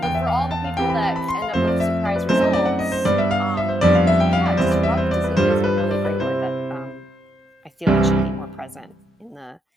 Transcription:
<<
  \new Staff \with { instrumentName = "Grand piano" } { \time 6/8 \key c \major \tempo 4. = 78 g''16 e''16 f''16 g''16 a''16 f''16 g''16 b''16 a''16 b''16 c'''16 f''16 | c''16 d''16 e''8 d''16 b'16 c''16 dis''16 d''16 fis''16 dis''16 c''16 | d''16 e''16 f''8 e''16 c''16 d''16 f''16 e''16 g''16 f''16 d''16 | c''16 d''16 e''16 c''16 d''16 b'16 c''16 a'16 b'16 c''16 d''16 b'16 |
c''2~ c''8 r8 | <c, g, e g c' e'>8 r2 r8 | }
  \new Staff \with { instrumentName = "Grand piano" } { \time 6/8 \key c \major e,4. <e c' g'>4. | <f, a c' f'>4. <fis, a c' dis'>4. | <g, g b d'>4. <f, g b d'>4. | <e, g c' e'>4. <g, g d' f'>4. |
<c c' e'>4. r4. | r2. | }
>>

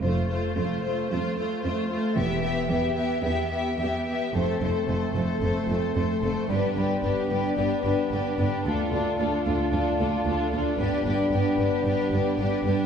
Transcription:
<<
  \new Staff \with { instrumentName = "Violin section" } { \time 4/4 \key f \lydian \tempo 4 = 112 c''8 c''8 c''8 c''8 c''8 c''8 c''8 c''8 | e''8 e''8 e''8 e''8 e''8 e''8 e''8 e''8 | c''8 c''8 c''8 c''8 c''8 c''8 c''8 c''8 | b'8 b'8 b'8 b'8 b'8 b'8 b'8 b'8 |
a'8 a'8 a'8 a'8 a'8 a'8 a'8 a'8 | b'8 b'8 b'8 b'8 b'8 b'8 b'8 b'8 | }
  \new Staff \with { instrumentName = "Violin section" } { \time 4/4 \key f \lydian f'8 f'8 f'8 f'8 f'8 f'8 f'8 f'8 | g'8 g'8 g'8 g'8 g'8 g'8 g'8 g'8 | a'8 a'8 a'8 a'8 a'8 a'8 a'8 a'8 | g'8 g'8 g'8 g'8 g'8 g'8 g'8 g'8 |
f'8 f'8 f'8 f'8 f'8 f'8 f'8 f'8 | g'8 g'8 g'8 g'8 g'8 g'8 g'8 g'8 | }
  \new Staff \with { instrumentName = "Viola section" } { \time 4/4 \key f \lydian a8 a8 a8 a8 a8 a8 a8 a8 | b8 b8 b8 b8 b8 b8 b8 b8 | a8 a8 a8 a8 a8 a8 a8 a8 | d'8 d'8 d'8 d'8 d'8 d'8 d'8 d'8 |
d'8 d'8 d'8 d'8 d'8 d'8 d'8 d'8 | d'8 d'8 d'8 d'8 d'8 d'8 d'8 d'8 | }
  \new Staff \with { instrumentName = "French horn section" } { \time 4/4 \key f \lydian r1 | r1 | <a c'>1 | <b d'>1 |
<a f'>1 | <b d'>1 | }
  \new Staff \with { instrumentName = "Cello section" } { \clef bass \time 4/4 \key f \lydian f,4 f,4 f,4 f,4 | e,4 e,4 e,4 e,4 | f,8 f,8 f,8 f,8 f,8 f,8 f,8 f,8 | g,8 g,8 g,8 g,8 g,8 g,8 g,8 g,8 |
d,8 d,8 d,8 d,8 d,8 d,8 d,8 d,8 | g,8 g,8 g,8 g,8 g,8 g,8 g,8 g,8 | }
  \new Staff \with { instrumentName = "Double bass section" } { \clef bass \time 4/4 \key f \lydian f,,4 r2. | e,,4 r2. | f,,8 f,,8 f,,8 f,,8 f,,8 f,,8 f,,8 f,,8 | g,,8 g,,8 g,,8 g,,8 g,,8 g,,8 g,,8 g,,8 |
d,8 d,8 d,8 d,8 d,8 d,8 d,8 d,8 | g,,8 g,,8 g,,8 g,,8 g,,8 g,,8 g,,8 g,,8 | }
>>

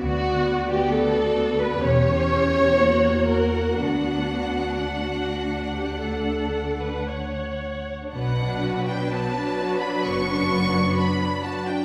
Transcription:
<<
  \new Staff \with { instrumentName = "Violin section" } { \time 4/4 \key b \minor \tempo 4 = 63 d''2 cis''4 fis''4~ | fis''1 | fis''8. g''16 a''8. b''16 cis'''4 b''8 a''16 g''16 | }
  \new Staff \with { instrumentName = "Viola section" } { \time 4/4 \key b \minor << { fis'2 g'4 fis'4~ | fis'4 fis'8. g'16 a'8. b'16 cis''4 | d'1 | } \\ { b2 cis'4 ais4 | b4 r2. | fis1 | } >> }
  \new Staff \with { instrumentName = "Violin section" } { \time 4/4 \key b \minor << { fis'8. g'16 a'8. b'16 cis''4. ais'8 | d'2. r4 | b'1 | } \\ { r1 | r1 | b16 d'16 fis'16 d'16 b16 d'16 fis'16 d'16 b16 d'16 fis'16 d'16 b16 d'16 fis'16 d'16 | } >> }
  \new Staff \with { instrumentName = "Cello section" } { \clef bass \time 4/4 \key b \minor d,2 e,2 | d,1 | b,4 r4 fis,4 r4 | }
  \new Staff \with { instrumentName = "Double bass section" } { \clef bass \time 4/4 \key b \minor d,4 r4 e,,4 r4 | d,4 r2. | b,,4 r4 fis,,4 r4 | }
>>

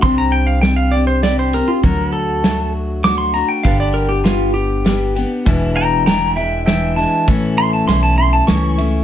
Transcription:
<<
  \new Staff \with { instrumentName = "Pedal steel guitar" } { \time 3/4 \key g \major \tempo 4 = 99 c'''16 bes''16 g''16 f''16 g''16 f''16 d''16 c''16 d''16 c''16 bes'16 f'16 | bes'8 a'4 r8 d'''16 c'''16 bes''16 g''16 | f''16 d''16 bes'16 g'16 f'8 g'4 r8 | r8 <g'' bes''>8 <g'' bes''>8 <e'' g''>8 <e'' g''>8 a''8 |
r8 c'''16 a''16 c'''16 a''16 c'''16 a''16 cis'''4 | }
  \new Staff \with { instrumentName = "Steel-string acoustic guitar" } { \time 3/4 \key g \major <c g c' d' g'>4 <g c' d' g'>8 <c' d' g'>8 <g c' d' g'>8 <c' d' g'>8 | <d fis d' fis'>4 <fis a d' fis'>4 <fis a d' fis'>8 <a d' fis'>8 | <g, d g b d' g'>4 <g b d' g'>4 <g b d' g'>8 <g b d' g'>8 | <e, b, e gis d' e'>4 <e gis d' e'>8 <e gis d' e'>8 <e gis d' e'>8 <e gis d' e'>8 |
<a, e a cis' e'>4 <e a cis' e'>8 <a cis' e'>8 <e a cis' e'>8 <a cis' e'>8 | }
  \new Staff \with { instrumentName = "Upright bass" } { \clef bass \time 3/4 \key g \major c,2. | d,2. | g,,2. | e,,2. |
a,,4 b,,4 cis,4 | }
  \new DrumStaff \with { instrumentName = "Drums" } \drummode { \time 3/4 <bd cymr>4 <cymr sn>4 <cymr sn>8 cymr8 | <bd cymr>4 <cymr sn>4 <cymr sn>4 | <bd cymr>4 <cymr sn>4 <cymr sn>8 cymr8 | <bd cymr>4 <cymr sn>4 <cymr sn>4 |
<bd cymr>4 <cymr sn>4 <cymr sn>8 cymr8 | }
>>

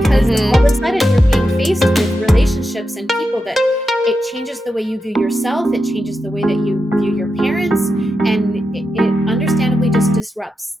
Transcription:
<<
  \new Staff \with { instrumentName = "Synth pluck" } { \time 4/4 \key f \minor \tempo 4 = 94 r8. bes'16 r8 c''16 r16 c''16 r8 c''16 r4 | r8. bes'16 r8 c''16 r16 bes'8. r4 r16 | r1 | r1 | }
  \new Staff \with { instrumentName = "Marimba" } { \time 4/4 \key f \minor <bes c' ees' g'>16 r8 <bes c' ees' g'>16 r4 <aes c' f' aes'>16 r8 <aes c' f' aes'>16 r8 <aes c' f' aes'>16 r16 | r1 | <bes c' ees' g'>16 r8 <bes c' ees' g'>16 r4 <aes c' f' aes'>16 r8 <aes c' f' aes'>16 r8 <aes c' f' aes'>16 r16 | <g bes ees' g'>16 r8 <g bes ees' g'>16 r4 <g bes ees' g'>16 r8 <g bes ees' g'>16 r8 <g bes ees' g'>16 r16 | }
  \new Staff \with { instrumentName = "Ambient pad" } { \time 4/4 \key f \minor << { r1 | r1 | <ees bes g'>2 <f aes aes'>2 | <ees g g'>1 | } \\ { r1 | r1 | c'1 | bes1 | } >> }
  \new Staff \with { instrumentName = "Cello" } { \clef bass \time 4/4 \key f \minor c,4 r8 g,8 f,8. f,8 r16 f,16 r16 | r1 | r1 | r1 | }
  \new DrumStaff \with { instrumentName = "Drums" } \drummode { \time 4/4 <hh bd>8 hh16 bd16 hh8 <hh ss sn>16 bd16 hh8 hh8 <hh ss sn>8 <hh bd>8 | r4 r4 r4 r4 | r4 r4 r4 r4 | r4 r4 r4 r4 | }
>>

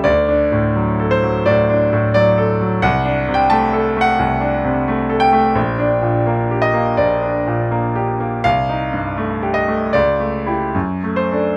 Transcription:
<<
  \new Staff \with { instrumentName = "Grand piano" } { \time 4/4 \key d \phrygian \tempo 4 = 84 d''4. c''8 d''4 d''4 | fis''8. g''16 a''8. fis''4.~ fis''16 g''8~ | g''4. ees''8 d''4 r4 | f''4. ees''8 d''4. c''8 | }
  \new Staff \with { instrumentName = "Grand piano" } { \time 4/4 \key d \phrygian \tuplet 3/2 { d,8 d'8 a,8 fis8 a'8 fis8 a,8 d'8 a,8 fis8 a'8 fis8 } | \tuplet 3/2 { c,8 d'8 c8 a8 a'8 a8 c,8 d'8 c8 a8 a'8 a8 } | \tuplet 3/2 { bes,,8 d'8 bes,8 bes8 g'8 bes8 bes,,8 d'8 bes,8 bes8 g'8 bes8 } | \tuplet 3/2 { c,8 ees'8 g,8 a8 g'8 a8 cis,8 a8 <e' g'>8 fis,8 a8 <d' a'>8 } | }
>>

